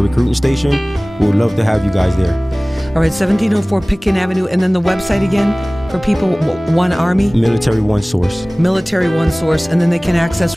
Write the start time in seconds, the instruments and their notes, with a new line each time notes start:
Already playing: upright bass C2, nylon-string guitar C3 E3 B3 D4
0.17 snare
0.43 nylon-string guitar E3 B3 D4, cross-stick, snare
0.69 tenor saxophone G4, kick, snare
0.95 nylon-string guitar G2, upright bass G2, tenor saxophone E4, kick, cross-stick, snare
1.21 upright bass G2, nylon-string guitar E3 B3 D4, tenor saxophone D4, snare
1.47 snare
1.73 upright bass C2, tenor saxophone E4, kick, snare
1.99 upright bass C2, nylon-string guitar C3 G3 A#3 E4, kick, cross-stick, snare
2.25 tenor saxophone E4, snare
2.51 nylon-string guitar G3 A#3 E4, tenor saxophone D4, snare
2.77 kick, cross-stick, snare
3.03 nylon-string guitar G2, upright bass G2, tenor saxophone C4, kick, snare
3.27 upright bass G2, nylon-string guitar G3 A#3 E4, snare
3.55 cross-stick, snare
3.80 upright bass E2, kick, snare
4.06 upright bass F2, nylon-string guitar F3 A3 E4 G4, kick, snare
4.33 snare
4.59 cross-stick, snare
4.84 nylon-string guitar A3 E4 G4, tenor saxophone E4, kick, snare
5.11 upright bass C2, nylon-string guitar C3, kick, cross-stick, snare
5.36 upright bass C2, nylon-string guitar A3 E4 G4, tenor saxophone E4, snare
5.63 snare
5.88 upright bass F2, tenor saxophone C4, kick, snare
6.14 upright bass E2, nylon-string guitar E3 B3 D4 G#4, tenor saxophone D4, kick, cross-stick, snare
6.41 tenor saxophone E4, snare
6.66 snare
6.91 nylon-string guitar B3 D4 G#4, kick, cross-stick, snare
7.18 upright bass B1, nylon-string guitar B2, kick, snare
7.44 upright bass B1, nylon-string guitar B3 D4 G#4, snare
7.71 cross-stick, snare
7.96 upright bass E2, kick, snare
8.22 upright bass A1, nylon-string guitar A3 C4 G4 B4, kick, snare
8.49 snare
8.75 cross-stick, snare
9.00 nylon-string guitar C4 G4 B4, tenor saxophone G4, kick, snare
9.26 upright bass E2, nylon-string guitar E3, tenor saxophone E4, kick, cross-stick, snare
9.51 upright bass E2, nylon-string guitar C4 G4 B4, tenor saxophone D4, snare
9.79 snare
10.04 upright bass F#1, nylon-string guitar F3 A#3 D4, tenor saxophone E4, kick, snare
10.30 upright bass G1, nylon-string guitar G2, kick, cross-stick, snare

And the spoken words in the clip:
recruiting station. We'd love to have you guys there. All right, 1704 Pitkin Avenue, and then the website again for people, One Army, Military One Source. Military One Source, and then they can access